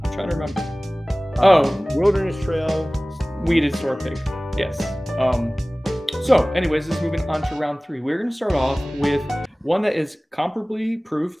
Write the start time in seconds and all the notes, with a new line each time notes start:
0.04 G1 G2 D4 G4 B4 D5, kick, closed hi-hat
0.31 D2, kick, closed hi-hat
0.46 snare
0.56 B1 D4 G4 B4 D5 G5, snare, closed hi-hat
0.83 A1, closed hi-hat
1.08 G1 D4 G4 B4 D5 E5, kick, closed hi-hat
1.16 E5
1.33 B1 D5, kick
1.37 closed hi-hat
1.61 B1 D4 G4 B4 C#5, snare, closed hi-hat
1.68 D5
1.86 D2 D#5
1.90 closed hi-hat
2.02 C#2, snare
2.14 C2 C3 D#4 G4 C5 D#5, kick, closed hi-hat
2.42 G1, kick, closed hi-hat
2.66 D#2 D#4 G4 C5 D5, snare, closed hi-hat
2.74 D#5
2.93 D2 B5, kick, closed hi-hat
3.19 C2 D#4 G4 C5 D#5 A5, kick, closed hi-hat
3.47 D#2, kick, closed hi-hat
3.72 D#4 G4 C5 D#5 G5, snare, closed hi-hat
4.00 D#2 D#5, closed hi-hat
4.14 C2, snare
4.26 G1 G2 D4 G4 A#4 D5, kick, closed hi-hat
4.32 B4
4.53 D2 D5, kick, closed hi-hat
4.78 B1 D4 G4 B4 C#5, snare, closed hi-hat
4.82 D5 E5
5.06 A1 D5, closed hi-hat
5.32 G1 D4 G4 B4 D5, kick, closed hi-hat
5.58 B1, kick, closed hi-hat
5.84 B1 D4 G4 A4 B4 D5, snare, closed hi-hat
6.12 E2 B4, closed hi-hat
6.25 D#2, snare
6.34 D3 D4 F4 A4 D5, closed hi-hat
6.38 C5, kick
6.43 F#4
6.64 A1, kick, closed hi-hat
6.89 F#2 D4 F4 A4 D5, snare, closed hi-hat
6.96 F#4
7.17 E2, kick, closed hi-hat
7.33 snare
7.43 F#5, kick, crash
8.50 D2 D3 D4 F#4 A4 D5, kick, crash
8.77 A1, kick, closed hi-hat
9.02 F#1 D4 F#4 A4 D5 A5, snare, closed hi-hat
9.28 A1 A2 C4 E4 A4 B4 F#5, closed hi-hat
9.36 C5